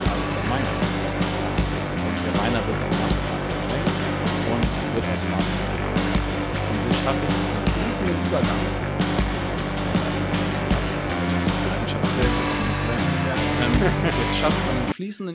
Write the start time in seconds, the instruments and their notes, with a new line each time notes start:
0.05 picked electric bass G1, kick, snare, crash
0.44 picked electric bass G1, snare
0.63 snare
0.82 picked electric bass G1, snare
1.20 snare
1.58 picked electric bass G1, kick, snare
1.96 picked electric bass F2, snare
2.16 snare
2.34 picked electric bass G1, snare
2.72 picked electric bass G1
2.91 snare
3.10 picked electric bass G1, kick, snare
3.49 picked electric bass G1, snare
3.68 snare
3.87 picked electric bass G1, snare
4.25 snare
4.63 picked electric bass G1, kick, snare
5.01 picked electric bass F2, snare
5.20 snare
5.39 picked electric bass G1, snare
5.77 picked electric bass G1
5.96 snare
6.15 picked electric bass G1, kick, snare
6.53 picked electric bass G1, snare
6.72 snare
6.91 picked electric bass G1, snare
7.29 snare
7.67 picked electric bass G1, kick, snare
8.05 picked electric bass F2, snare
8.24 snare
8.43 picked electric bass G1, snare
8.81 picked electric bass G1
9.00 snare
9.19 picked electric bass G1, kick, snare
9.56 picked electric bass G1, snare
9.76 snare
9.95 picked electric bass G1, snare
10.33 snare
10.71 picked electric bass G1, kick, snare
11.08 picked electric bass F2, snare
11.28 snare
11.47 picked electric bass G1, snare
11.85 picked electric bass G1
12.03 snare
12.22 picked electric bass G1, distorted electric guitar G2 D3 G3, kick, snare, crash
12.60 picked electric bass G1, distorted electric guitar G2 D3
12.98 picked electric bass F2, distorted electric guitar G2 D3, snare
13.35 picked electric bass F1, distorted electric guitar G2 D3 G3
13.73 picked electric bass G1, distorted electric guitar G2 D3, kick, snare
14.11 picked electric bass G1, distorted electric guitar G2 D3 G3
14.49 picked electric bass G1, distorted electric guitar G2 D3, snare
14.88 distorted electric guitar G2 D3, picked electric bass G2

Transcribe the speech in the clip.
als der Miner das bezahlt. Und der Miner wird dann nach und nach verdrängt und wird aus dem Markt gekickt. Und so schaffe ich einen fließenden Übergang. Wir weichen jetzt ein bisschen ab, aber da liegt Leidenschaft Sehr drin, gut. merkt man vielleicht. Ja, ja, ja. Ähm, jetzt schafft man einen fließenden